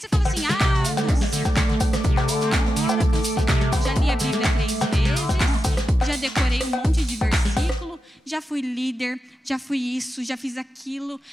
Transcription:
0.12 acid bass D3, ambient pad A3, kick, closed hi-hat, cabasa
0.24 acid bass D3, ambient pad A4, closed hi-hat, cowbell
0.36 snare, closed hi-hat, open hi-hat, cabasa
0.42 ambient pad D5
0.49 acid bass D3, snare, closed hi-hat, cabasa
0.61 acid bass C3, kick, snare, clap, closed hi-hat, cowbell, cabasa
0.66 ambient pad D6
0.74 snare
0.84 acid bass D3, closed hi-hat, open hi-hat, cabasa
0.97 snare, closed hi-hat, cowbell, cabasa
1.08 acid bass D4, kick, clap, closed hi-hat, cabasa
1.21 acid bass E3, snare, closed hi-hat
1.32 acid bass D3, closed hi-hat, open hi-hat, cabasa
1.45 kick, snare, cowbell, cabasa
1.56 acid bass D3, kick, snare, clap, closed hi-hat, cabasa
1.69 acid bass D3, snare, closed hi-hat
1.80 kick, closed hi-hat, open hi-hat, cowbell, cabasa
1.93 acid bass D3, cross-stick, snare, closed hi-hat, cabasa
2.04 acid bass C3, kick, closed hi-hat, cabasa
2.17 snare, clap, closed hi-hat, cowbell
2.28 acid bass D3, closed hi-hat, open hi-hat, cabasa
2.41 snare, closed hi-hat, cabasa
2.52 acid bass D4, kick, snare, clap, closed hi-hat, cowbell, cabasa
2.65 acid bass E3, snare
2.76 acid bass D3, closed hi-hat, open hi-hat, cabasa
2.80 ambient pad E5
2.89 closed hi-hat, cowbell, cabasa
3.00 acid bass D3, kick, closed hi-hat, cabasa
3.13 acid bass D3, snare, open hi-hat
3.24 closed hi-hat, open hi-hat, cabasa
3.37 acid bass D3, kick, closed hi-hat, cowbell, cabasa
3.48 acid bass C3, kick, snare, clap, closed hi-hat, cabasa
3.61 snare, closed hi-hat
3.72 acid bass D3, kick, snare, closed hi-hat, open hi-hat, cowbell, cabasa
3.85 cross-stick, snare, closed hi-hat, cabasa
3.95 acid bass D4, kick, closed hi-hat, cabasa
4.09 acid bass E3, closed hi-hat, cowbell
4.20 acid bass D3, snare, closed hi-hat, open hi-hat, cabasa
4.32 snare, closed hi-hat, cabasa
4.44 acid bass D3, kick, snare, clap, closed hi-hat, cowbell, cabasa
4.57 acid bass D3, snare
4.68 closed hi-hat, open hi-hat, cabasa
4.81 acid bass D3, snare, closed hi-hat, cowbell, cabasa
4.92 acid bass C3, kick, clap, closed hi-hat, cabasa
5.05 snare, closed hi-hat
5.16 acid bass D3, closed hi-hat, open hi-hat, cabasa
5.29 kick, snare, cowbell, cabasa
5.40 acid bass D4, kick, snare, clap, closed hi-hat, cabasa
5.53 acid bass E3, snare, closed hi-hat
5.64 acid bass D3, kick, closed hi-hat, open hi-hat, cowbell, cabasa
5.77 cross-stick, snare, closed hi-hat, cabasa
5.88 kick, closed hi-hat
6.01 snare, clap, closed hi-hat, cowbell
6.13 closed hi-hat, open hi-hat
6.25 snare, closed hi-hat
6.36 kick, snare, clap, closed hi-hat, cowbell
6.49 snare, closed hi-hat
6.61 cross-stick, closed hi-hat, open hi-hat
6.73 closed hi-hat, cowbell
6.85 kick, closed hi-hat
6.97 snare, open hi-hat
7.09 closed hi-hat, open hi-hat
7.21 kick, closed hi-hat, cowbell
7.32 kick, snare, clap, closed hi-hat
7.45 snare, closed hi-hat
7.57 kick, snare, closed hi-hat, open hi-hat, cowbell
7.69 cross-stick, snare, closed hi-hat

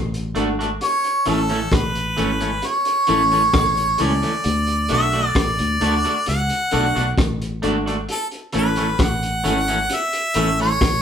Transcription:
Already playing: fingered electric bass A1
0.14 upright piano F#4 A4, closed hi-hat
0.35 fingered electric bass G#1, clean electric guitar A3 D4 F#4, upright piano A3 D4 F#4 A4, closed hi-hat
0.59 clean electric guitar A3 D4 F#4, closed hi-hat
0.81 harmonica C#5, closed hi-hat
1.04 closed hi-hat
1.26 fingered electric bass A1, clean electric guitar E3 A3 C#4, upright piano A3 C#4 E4 A4, harmonica A4, closed hi-hat
1.49 clean electric guitar E3 A3 C#4, closed hi-hat
1.72 fingered electric bass A1, harmonica B4, kick, cross-stick, closed hi-hat
1.95 closed hi-hat
2.17 fingered electric bass G#1, clean electric guitar E3 A3 C#4, upright piano A3 C#4 E4 A4, closed hi-hat
2.41 clean electric guitar E3 A3 C#4, closed hi-hat
2.62 harmonica C#5, closed hi-hat
2.85 closed hi-hat
3.07 fingered electric bass A1, clean electric guitar E3 A3 C#4, upright piano A3 C#4 E4 A4, closed hi-hat
3.32 clean electric guitar E3 A3 C#4, closed hi-hat
3.53 fingered electric bass A1, kick, cross-stick, closed hi-hat
3.77 upright piano E4 A4, closed hi-hat
3.98 fingered electric bass C#2, clean electric guitar E3 A3 C#4, upright piano A3 C#4 E4 A4, harmonica D5, closed hi-hat
4.22 clean electric guitar E3 A3 C#4, closed hi-hat
4.44 fingered electric bass D2, closed hi-hat
4.67 closed hi-hat
4.89 fingered electric bass B1, upright piano A3 D4 F#4 A4, clean electric guitar A3 D4 F#4, closed hi-hat
4.93 harmonica E5
5.12 clean electric guitar A3 D4 F#4, closed hi-hat
5.27 harmonica D5
5.35 fingered electric bass A1, harmonica D5, kick, cross-stick, closed hi-hat
5.59 fingered electric bass D2, closed hi-hat
5.80 fingered electric bass D2, upright piano A3 D4 F#4 A4, clean electric guitar A3 D4 F#4, closed hi-hat
6.04 clean electric guitar A3 D4 F#4, closed hi-hat
6.26 fingered electric bass C#2, harmonica F#5, closed hi-hat
6.50 closed hi-hat
6.71 fingered electric bass B1, upright piano A3 D4 F#4 A4, clean electric guitar A3 D4 F#4, closed hi-hat
6.95 fingered electric bass B1, clean electric guitar A3 D4 F#4, closed hi-hat
7.18 fingered electric bass A1, kick, cross-stick, closed hi-hat
7.41 upright piano F#4 A4, closed hi-hat
7.62 fingered electric bass G#1, clean electric guitar A3 D4 F#4, upright piano A3 D4 F#4 A4, closed hi-hat
7.86 clean electric guitar A3 D4 F#4, closed hi-hat
8.09 harmonica A4, closed hi-hat
8.31 closed hi-hat
8.53 fingered electric bass A1, clean electric guitar E3 A3 C#4, upright piano A3 C#4 E4 A4, closed hi-hat
8.58 harmonica B4
8.76 clean electric guitar E3 A3 C#4, closed hi-hat
8.99 fingered electric bass A1, harmonica F#5, kick, cross-stick, closed hi-hat
9.23 closed hi-hat
9.44 fingered electric bass G#1, clean electric guitar E3 A3 C#4, upright piano A3 C#4 E4 A4, closed hi-hat
9.68 clean electric guitar E3 A3 C#4, closed hi-hat
9.90 closed hi-hat
9.94 harmonica E5
10.13 closed hi-hat
10.34 fingered electric bass A1, clean electric guitar E3 A3 C#4, upright piano A3 C#4 E4 A4, closed hi-hat
10.59 clean electric guitar E3 A3 C#4, harmonica C#5, closed hi-hat
10.81 fingered electric bass A1, kick, cross-stick, closed hi-hat

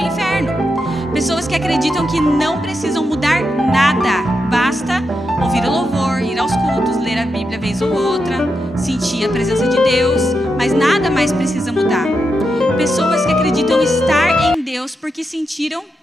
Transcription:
0.00 grand piano F3 G#3 D4 E4
0.05 grand piano E5
0.20 grand piano B4
0.31 grand piano A1 A2 C5
0.48 grand piano E5
0.58 grand piano A3 C4 G4 G5
0.78 grand piano C6
0.86 grand piano E1 E2
1.12 grand piano A3 C4 G4
1.42 grand piano D2
1.62 grand piano F#5
1.69 grand piano C4 D4 D#4 F#4
1.73 grand piano A5
1.90 grand piano C6
1.98 grand piano A1 B5
2.18 grand piano C6
2.26 grand piano C4 D4 D#4 F#4
2.30 grand piano B5
2.39 grand piano A5
2.48 grand piano E5
2.55 grand piano G2
2.83 grand piano A3 B3 E4 G4
3.12 grand piano D2
3.31 grand piano B4
3.40 grand piano A3 B3 E4 G4 D5
3.59 grand piano G5
3.68 grand piano F#2
3.72 grand piano A5
3.88 grand piano C6
3.96 grand piano A3 E4 F#4
4.01 grand piano D6
4.16 grand piano B5
4.25 grand piano B1 A5
4.53 grand piano A3 B3 D#4
4.81 grand piano E2
5.09 grand piano G3 D4 E4
5.28 grand piano A5
5.38 grand piano C#2 F3 G5
5.56 grand piano F5
5.66 grand piano A3 B3 C#4 F4 G#5
5.93 grand piano F#2
6.21 grand piano A3 E4 F#4
6.39 grand piano A5
6.49 grand piano B1 G5
6.69 grand piano E5
6.77 grand piano A3 B3 D#4 G4
6.82 grand piano A5
7.06 grand piano E2
7.34 grand piano G3 D4 E4
7.62 grand piano B1
7.81 alto saxophone A4
7.91 grand piano G3 D4 E4, alto saxophone G4
8.10 alto saxophone F#4
8.19 grand piano E2, alto saxophone F4
8.39 alto saxophone D4
8.46 grand piano F3 G#3 D4 E4
8.74 grand piano B1
9.01 grand piano F3 G#3 D4 E4
9.22 alto saxophone G#4
9.28 grand piano A1
9.33 alto saxophone G4
9.50 alto saxophone A4
9.59 grand piano G3 A3 C4, alto saxophone B4
9.77 alto saxophone C5
9.86 grand piano E1, alto saxophone B4
10.15 grand piano G3 A3 C4
10.34 alto saxophone G4
10.44 grand piano D2, alto saxophone F#4
10.61 alto saxophone G4
10.70 grand piano F#3 C4 D4 D#4, alto saxophone A4
10.90 alto saxophone G4
11.00 grand piano A1, alto saxophone F#4
11.18 alto saxophone D4
11.28 grand piano F#3 C4 D4 D#4
11.58 grand piano G2
11.76 alto saxophone G4
11.85 grand piano G3 A3 B3 E4, alto saxophone F#4
12.05 alto saxophone D#4
12.12 grand piano D2 D3, alto saxophone E4
12.32 alto saxophone G4
12.40 grand piano G3 A3 B3 E4, alto saxophone A#4
12.61 alto saxophone C5
12.69 grand piano F#2 F#3, alto saxophone B4
12.89 alto saxophone C5
12.97 grand piano F#3 A3 E4, alto saxophone E5
13.14 alto saxophone D5
13.26 grand piano B1 D#3, alto saxophone D#5
13.44 alto saxophone F#4
13.53 grand piano A3 B3 D#4, alto saxophone A4
13.71 alto saxophone C5
13.80 grand piano E2, alto saxophone B4
14.01 alto saxophone C5
14.08 grand piano G3 D4 E4
14.13 alto saxophone D5
14.29 alto saxophone E5
14.36 grand piano C#2
14.42 alto saxophone F5

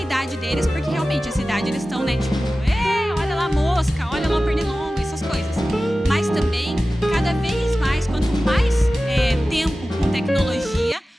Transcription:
Already playing: upright bass F2, saxophone section D#3 C4 G4 G#4
0.27 saxophone section G#3 D#4 G4 C5, closed hi-hat
0.50 upright bass C#2, grand piano E3 A3 D4 F#4, saxophone section G3 C4 D#4 A#4, open hi-hat
0.63 upright bass D2, saxophone section F#3 C4 D4 A4, kick, open hi-hat
0.83 saxophone section D#5
0.87 grand piano E3 A3 D4 F#4, saxophone section C4 F#4 A4 E5
0.99 saxophone section C4 F#4 A4 D5, closed hi-hat
1.23 muted upright bass stroke
1.32 upright bass G1, saxophone section C5, kick, open hi-hat
1.37 saxophone section A#3 F4 G4 C#5
1.60 grand piano F3 A#3 D#4 G4
1.72 closed hi-hat
1.95 grand piano A#3 C4 E4 A#4, saxophone section A#3, open hi-hat
1.99 saxophone section E4 G4 C5
2.07 upright bass C2
2.20 snare
2.32 snare
2.44 snare
2.67 upright bass F#2, kick, crash
2.80 upright bass F2, kick
2.85 alto saxophone G#4
3.16 upright bass C#2, kick, hi-hat pedal, ride
3.20 alto saxophone G4
3.40 ride
3.52 upright bass C2, kick, ride
3.75 ride
3.87 upright bass D#2, kick, hi-hat pedal, ride
4.11 saxophone section C#3 G#3 A#3 F4, grand piano D#3 G#3 C#4 F4, muted upright bass stroke, snare, ride
4.24 upright bass A#1, kick, ride
4.30 alto saxophone G#4
4.60 upright bass C#2, kick, hi-hat pedal, ride
4.65 alto saxophone G4
4.84 muted upright bass stroke
4.97 upright bass D#2, kick, ride
5.21 saxophone section D#3 G3 C#4 E4, snare
5.33 upright bass E2, kick, hi-hat pedal, ride
5.44 upright bass D#2
5.56 upright bass C#2, grand piano F3 A#3 D#4 G4, snare
5.68 upright bass G#2, kick, ride
5.73 alto saxophone A#4
6.05 upright bass G2, kick, hi-hat pedal, ride
6.10 alto saxophone G#4
6.28 grand piano F3 A#3 D#4 G4
6.41 upright bass D#2, saxophone section C3 G#3 A#3 G4, kick, ride
6.65 grand piano F3 A#3 D#4 G4
6.77 upright bass A#1, kick, hi-hat pedal, ride
6.89 snare
7.02 alto saxophone G#4, snare, ride
7.13 upright bass C2, saxophone section D#3 A#3 C4 G4, grand piano F3 A#3 D#4 G4, kick, ride
7.17 alto saxophone G4
7.48 upright bass A#1, alto saxophone A#4, kick, hi-hat pedal, ride
7.73 alto saxophone A4, ride
7.85 upright bass F1, saxophone section F3 A3 D#4 F#4, kick, ride
8.08 grand piano A3 C4 D#4 F#4
8.20 upright bass A1, snare, hi-hat pedal
8.33 snare
8.45 alto saxophone C5, snare
8.57 upright bass A#1, alto saxophone A#4, kick, crash
8.81 kick
8.93 upright bass C2, alto saxophone C#5, kick, hi-hat pedal, ride
9.17 saxophone section C#3 A#3 C4 G#4, alto saxophone C5, kick
9.29 upright bass C#2, grand piano F3 A#3 D#4 G#4, kick, ride
9.54 muted upright bass stroke
9.66 upright bass F2, kick, hi-hat pedal, ride
9.89 saxophone section F3 A#3 C#4 G4, snare
10.01 upright bass G2, grand piano F3 A#3 D#4 G4, kick, ride
10.28 alto saxophone C#5
10.38 upright bass F2, grand piano F3 A#3 D#4 F4, kick, hi-hat pedal, ride
10.42 alto saxophone C5
10.61 muted upright bass stroke, ride
10.65 alto saxophone A4
10.73 upright bass E2, kick, ride
10.78 alto saxophone A#4

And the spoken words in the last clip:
idade deles, porque realmente essa idade eles estão, né, tipo, olha lá a mosca, olha lá o pernilongo, essas coisas. Mas também, cada vez mais, quanto mais é, tempo com tecnologia,